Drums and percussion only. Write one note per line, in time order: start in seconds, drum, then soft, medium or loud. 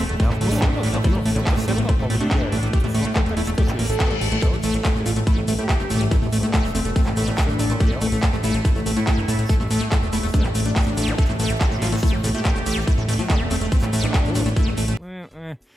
0.09 closed hi-hat medium
0.20 kick loud
0.20 closed hi-hat medium
0.30 clap soft
0.41 open hi-hat loud
0.52 closed hi-hat medium
0.62 kick loud
0.62 clap loud
0.62 closed hi-hat medium
0.83 open hi-hat medium
0.94 closed hi-hat medium
1.04 kick loud
1.04 closed hi-hat medium
1.25 open hi-hat loud
1.36 closed hi-hat medium
1.47 kick loud
1.47 clap loud
1.47 closed hi-hat medium
1.68 open hi-hat medium
1.78 closed hi-hat medium
1.89 kick loud
1.89 closed hi-hat medium
2.10 open hi-hat loud
2.21 closed hi-hat medium
2.31 kick loud
2.31 clap loud
2.31 closed hi-hat medium
2.52 open hi-hat medium
2.63 closed hi-hat medium
2.73 kick loud
2.73 closed hi-hat medium
2.84 closed hi-hat soft
2.94 open hi-hat loud
3.05 closed hi-hat medium
3.16 kick loud
3.16 clap loud
3.16 closed hi-hat medium
3.26 closed hi-hat soft
3.37 open hi-hat medium
3.47 closed hi-hat medium
3.58 kick loud
3.58 closed hi-hat medium
3.68 clap soft
3.68 closed hi-hat soft
3.79 open hi-hat loud
3.90 closed hi-hat medium
4.00 kick loud
4.00 clap loud
4.00 closed hi-hat medium
4.11 closed hi-hat soft
4.21 open hi-hat medium
4.32 closed hi-hat medium
4.42 kick loud
4.42 closed hi-hat medium
4.42 shaker medium
4.53 shaker soft
4.63 open hi-hat loud
4.63 shaker medium
4.74 closed hi-hat medium
4.74 shaker soft
4.84 kick loud
4.84 clap loud
4.84 closed hi-hat medium
4.84 shaker medium
4.96 shaker soft
5.06 open hi-hat loud
5.06 shaker loud
5.16 closed hi-hat medium
5.16 shaker soft
5.27 kick loud
5.27 closed hi-hat medium
5.27 shaker soft
5.37 shaker soft
5.48 open hi-hat loud
5.48 shaker loud
5.59 closed hi-hat medium
5.59 shaker soft
5.69 kick loud
5.69 clap loud
5.69 closed hi-hat medium
5.69 shaker medium
5.80 shaker soft
5.90 open hi-hat medium
5.90 shaker loud
6.01 closed hi-hat medium
6.01 shaker soft
6.11 kick loud
6.11 closed hi-hat medium
6.11 shaker medium
6.23 shaker soft
6.33 open hi-hat loud
6.33 shaker loud
6.43 closed hi-hat medium
6.43 shaker soft
6.54 kick loud
6.54 clap loud
6.54 closed hi-hat medium
6.54 shaker medium
6.64 shaker soft
6.75 open hi-hat loud
6.75 shaker loud
6.85 closed hi-hat medium
6.85 shaker soft
6.96 kick loud
6.96 closed hi-hat medium
6.96 shaker medium
7.06 clap soft
7.06 shaker soft
7.16 open hi-hat loud
7.16 shaker loud
7.28 closed hi-hat medium
7.28 shaker soft
7.38 kick loud
7.38 clap loud
7.38 closed hi-hat medium
7.38 shaker medium
7.49 shaker soft
7.59 open hi-hat loud
7.59 shaker medium
7.70 closed hi-hat medium
7.70 shaker soft
7.80 kick loud
7.80 closed hi-hat medium
7.80 shaker medium
7.91 shaker soft
8.01 open hi-hat loud
8.01 shaker medium
8.12 closed hi-hat medium
8.12 shaker soft
8.23 kick loud
8.23 clap loud
8.23 closed hi-hat medium
8.23 shaker soft
8.33 shaker soft
8.44 open hi-hat loud
8.44 shaker medium
8.54 closed hi-hat medium
8.54 shaker soft
8.65 kick loud
8.65 closed hi-hat medium
8.65 shaker medium
8.75 shaker soft
8.86 open hi-hat loud
8.86 shaker loud
8.96 shaker soft
9.07 kick loud
9.07 clap loud
9.07 closed hi-hat medium
9.07 shaker medium
9.18 shaker soft
9.28 open hi-hat loud
9.28 shaker loud
9.39 closed hi-hat soft
9.39 shaker soft
9.49 kick loud
9.49 closed hi-hat medium
9.49 shaker medium
9.60 shaker soft
9.71 open hi-hat loud
9.71 shaker medium
9.81 closed hi-hat medium
9.81 shaker soft
9.92 kick loud
9.92 clap loud
9.92 closed hi-hat medium
9.92 shaker medium
10.03 shaker soft
10.13 open hi-hat loud
10.13 shaker loud
10.23 closed hi-hat soft
10.23 shaker soft
10.34 kick loud
10.34 closed hi-hat medium
10.34 shaker medium
10.44 clap soft
10.44 closed hi-hat soft
10.44 shaker soft
10.55 open hi-hat loud
10.55 shaker loud
10.66 closed hi-hat medium
10.66 shaker soft
10.76 kick loud
10.76 clap loud
10.76 closed hi-hat medium
10.76 shaker medium
10.87 shaker soft
10.97 open hi-hat loud
10.97 shaker loud
11.08 closed hi-hat soft
11.08 shaker soft
11.18 kick loud
11.18 closed hi-hat medium
11.18 shaker medium
11.29 shaker soft
11.39 open hi-hat loud
11.39 shaker medium
11.50 closed hi-hat medium
11.50 shaker soft
11.61 kick loud
11.61 clap loud
11.61 closed hi-hat medium
11.61 shaker soft
11.71 shaker soft
11.82 open hi-hat loud
11.82 shaker medium
11.92 closed hi-hat medium
11.92 shaker soft
12.03 kick loud
12.03 closed hi-hat medium
12.03 shaker medium
12.13 shaker soft
12.24 open hi-hat loud
12.24 shaker loud
12.35 closed hi-hat soft
12.35 shaker soft
12.44 kick loud
12.44 clap loud
12.44 closed hi-hat medium
12.44 shaker medium
12.56 shaker soft
12.66 open hi-hat loud
12.66 shaker loud
12.77 closed hi-hat soft
12.77 shaker soft
12.87 kick loud
12.87 closed hi-hat medium
12.87 shaker medium
12.98 shaker soft
13.09 open hi-hat loud
13.09 shaker medium
13.19 closed hi-hat medium
13.19 shaker soft
13.30 kick loud
13.30 clap loud
13.30 closed hi-hat medium
13.30 shaker medium
13.40 shaker soft
13.51 open hi-hat medium
13.51 shaker medium
13.61 closed hi-hat medium
13.61 shaker soft
13.72 kick loud
13.72 closed hi-hat medium
13.72 shaker soft
13.82 clap soft
13.82 shaker soft
13.93 open hi-hat loud
13.93 shaker medium
14.04 closed hi-hat medium
14.04 shaker soft
14.14 kick loud
14.14 clap loud
14.14 closed hi-hat medium
14.14 shaker medium
14.25 shaker soft
14.35 open hi-hat loud
14.35 shaker loud
14.45 closed hi-hat medium
14.45 shaker soft
14.56 kick loud
14.56 closed hi-hat medium
14.56 shaker soft
14.67 shaker soft
14.77 open hi-hat loud
14.77 shaker medium
14.88 closed hi-hat medium
14.88 shaker soft